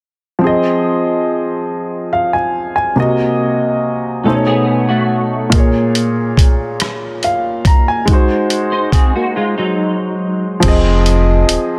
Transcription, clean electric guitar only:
4.25 C#4 A4
4.47 B3 G#4
4.89 A3 F#4
8.72 D#4 C5
8.93 C4 G#4
9.16 A#3 F#4
9.36 G#3 F4
9.58 F#3 D#4

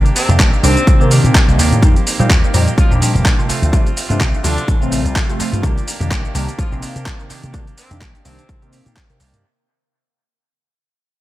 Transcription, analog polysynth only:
0.29 C3 D#3 A#3 D4
0.63 C3 D#3 A#3 D4
1.00 C3 D#3 A#3 C4
1.48 C3 D#3 A#3
1.82 A#2 F3 G3 D#4
2.20 A#2 F3 G3 D#4
2.54 A#2 F3 G3 D#4
2.91 A#2 F3 G3 D4
3.38 C3 F3 A3 F4
3.73 C3 F3 A3 D4
4.10 C3 F3 A3 D4
4.44 C3 F3 A3 D4
4.81 C3 F3 A3 C4
5.29 C3 F3 A3 F4
5.63 C3 D#3 A#3 D4
6.00 C3 D#3 A#3 D4
6.34 C3 D#3 A#3 D4
6.72 C3 D#3 A#3 C4
7.20 C3 D#3 A#3
7.54 C3 D#3 A#3 D4
7.91 C3 D#3 A#3 D4
8.25 C3 D#3 A#3 D4
8.62 C3 D#3 A#3 C4
9.10 C3 D#3 A#3

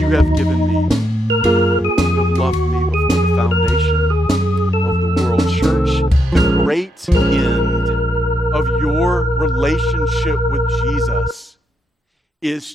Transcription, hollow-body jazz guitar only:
Already playing: F#3 A#3 D#4
1.45 A#3 F4 G#4
5.63 D#3 A3 C4
6.32 F3
6.39 G#3
6.44 C#4
7.08 F3
7.16 G#3
7.21 C#4

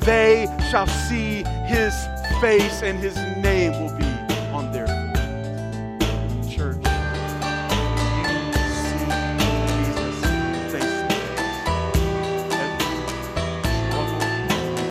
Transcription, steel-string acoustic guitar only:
0.01 D3 F#3 D4 A4
0.30 A4
0.58 F#3 A4
1.15 A2
1.44 A4
1.72 C3 C4
2.02 E4
2.30 G3 G4
2.59 E4
2.87 G2
3.16 G4
3.45 A2 C#4
3.74 E4
4.01 A3 G4
4.31 E4
4.59 E3
4.87 G4
5.16 A2 C#4
5.44 D4
5.57 E4
5.72 A3 G4
6.01 A2
6.29 B2
6.58 C#3

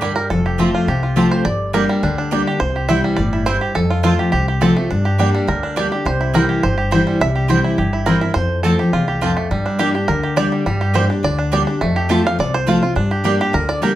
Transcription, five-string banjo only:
Already playing: D4 G4 D5
0.02 G3
0.16 A#4
0.30 A4
0.46 G4
0.60 A3
0.74 F4
0.88 G4
1.03 F4
1.17 G4
1.31 C5
1.45 D5
1.74 A#4
1.89 G3
2.03 D4
2.18 D4
2.32 D4
2.47 G4
2.60 C5
2.76 G4
2.89 E5
3.04 G3
3.16 D5
3.33 E4
3.46 C5
3.61 G4
3.75 A4
3.90 F4
4.04 F4
4.19 G4
4.32 G4
4.48 G4
4.62 A4
4.76 A3
4.91 D4
5.05 G4
5.19 D4
5.34 G3
5.48 A#4
5.63 D4
5.77 D5
5.92 G4
6.06 C5
6.21 E4
6.35 A#4
6.49 G4
6.63 C5
6.78 G4
6.92 C5
7.07 G3
7.21 E5
7.35 G4
7.50 C5
7.64 E4
7.78 G4
7.93 E4
8.06 A#4
8.21 E4
8.34 C5
8.63 A4
8.79 G4
8.93 F4
9.08 G4
9.22 F4
9.37 A3
9.51 G3
9.66 D4
9.79 G4
9.95 G4
10.08 A#4
10.23 G4
10.37 D5
10.52 G3
10.66 G3
10.81 G4
10.95 C5
11.10 D4
11.24 D5
11.39 D4
11.53 D5
11.67 D4
11.81 A3
11.96 G4
12.10 A3
12.27 F5
12.40 D5
12.54 C5
12.69 F4
12.82 F4
12.96 D4
13.11 G4
13.25 D4
13.41 G4
13.54 A#4
13.69 D5
13.83 A#4

